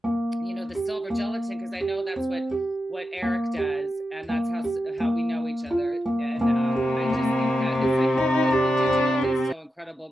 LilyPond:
<<
  \new Staff \with { instrumentName = "Cello" } { \time 9/8 \key c \minor \tempo 4. = 57 r1 r8 | r1 r8 | bes2 c'8 ees'8 d'4 c'8 | }
  \new Staff \with { instrumentName = "Felt piano" } { \time 9/8 \key c \minor bes4 g'8 bes4 g'8 c'8 g'4 | bes8 g'4 bes8 g'8 bes4 f'8 bes8 | bes8 g'8 c'4 g'8 c'8 g'8 c'8 g'8 | }
  \new Staff \with { instrumentName = "Cello" } { \clef bass \time 9/8 \key c \minor r1 r8 | r1 r8 | c1~ c8 | }
>>